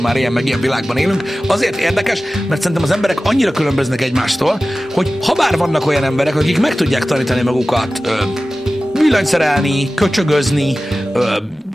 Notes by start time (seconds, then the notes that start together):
Already playing: A4 A#4
0.07 D#3 A#3, shekere
0.22 G4 A#4
0.38 D#3, shekere
0.53 C4 A#4, clap, shekere
0.68 G5
0.83 shekere
0.98 G4 G5, shekere
1.14 clap
1.29 D5, clap, shekere
1.44 G4, shekere
1.59 D#5
1.74 G5, clap, shekere
1.89 G4, shekere
2.04 G5
2.19 shekere
2.34 G3, clap, shekere
2.50 D5
2.79 D4 D5, shekere
2.94 clap
3.10 A4, clap, shekere
3.25 D4, shekere
3.40 A#4
3.55 D5, clap, shekere
3.70 D4, shekere
3.85 D5
4.01 shekere
4.15 C4, clap, shekere
4.31 G5
4.46 shekere
4.61 G4 G5, shekere
4.76 clap
4.90 D5, clap, shekere
5.05 G4, shekere
5.21 D#5
5.35 G5, clap, shekere
5.50 G4, shekere
5.65 G5
5.81 shekere
5.95 D#3, clap, shekere
6.10 A#4
6.25 shekere
6.41 A#3 A#4, shekere
6.56 clap
6.71 F4, shekere
6.86 A#3, shekere
7.01 G4
7.16 A#4, clap, shekere
7.31 A#3, shekere
7.46 A#4
7.61 shekere
7.76 C4, clap, shekere
7.91 C4 G5
8.05 shekere
8.21 G4 G5 C6, shekere
8.37 C4, clap
8.50 D5, clap, shekere
8.66 G4, shekere
8.81 D#5 G5
8.96 G5, clap, shekere
9.11 C4 G4 D#5, shekere
9.26 G5
9.41 C4, shekere
9.56 G3 C6, clap, shekere
9.71 G3 D5
9.86 shekere
10.01 D4 D5 G5, shekere
10.16 G3, clap
10.31 A4, clap, shekere
10.46 D4, shekere
10.60 A#4 D5
10.76 D5, clap, shekere
10.91 G3 D4 A#4, shekere
11.06 D5
11.21 G3, shekere